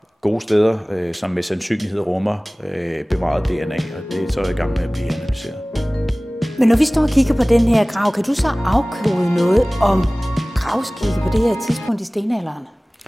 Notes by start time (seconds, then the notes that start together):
0.48 closed hi-hat
1.14 closed hi-hat
1.80 closed hi-hat
2.46 closed hi-hat
3.10 A#1 F3 A#3 C#4 F4 A#4, kick, closed hi-hat
3.31 A#4
3.45 A#4, kick, closed hi-hat
3.78 G#4, snare, closed hi-hat
4.08 F3 A#3 C#4 F4 A#4, closed hi-hat
4.29 G#1, kick
4.44 C#5, closed hi-hat
4.60 F3 A#3 C#4 F4 A#4
4.76 A#1, kick, closed hi-hat
4.95 C#5, closed hi-hat
5.10 snare, closed hi-hat
5.29 kick
5.41 closed hi-hat
5.73 G#1 G#3 A#3 C4 D#4 A#4, closed hi-hat
5.94 A#4
6.08 A#4, kick, closed hi-hat
6.41 G#4, snare, closed hi-hat
6.72 G#3 A#3 C4 D#4 A#4, kick, closed hi-hat
6.93 G#1
7.08 closed hi-hat
7.24 G#3 A#3 C4 D#4 A#4
7.40 A#1 C5, closed hi-hat
7.59 closed hi-hat
7.74 snare, closed hi-hat
8.05 closed hi-hat
8.37 A#1 F3 A#3 C#4 F4 A#4 C#5 A#5, kick, closed hi-hat
8.58 A#5
8.72 A#5, kick, closed hi-hat
9.04 G#5, finger snap, snare, closed hi-hat
9.36 F3 A#3 C#4 F4 A#4 A#5, closed hi-hat
9.57 G#1, kick
9.71 C#6, closed hi-hat
9.88 F3 A#3 C#4 F4 A#4
10.04 A#1, kick, closed hi-hat
10.22 C#6, closed hi-hat
10.37 finger snap, snare, closed hi-hat
10.56 kick
10.69 closed hi-hat
11.01 G#1 G#3 A#3 C4 D#4 G#4 A#4 C5 G#5, closed hi-hat
11.21 A#5
11.36 A#5, kick, closed hi-hat
11.68 finger snap, snare, closed hi-hat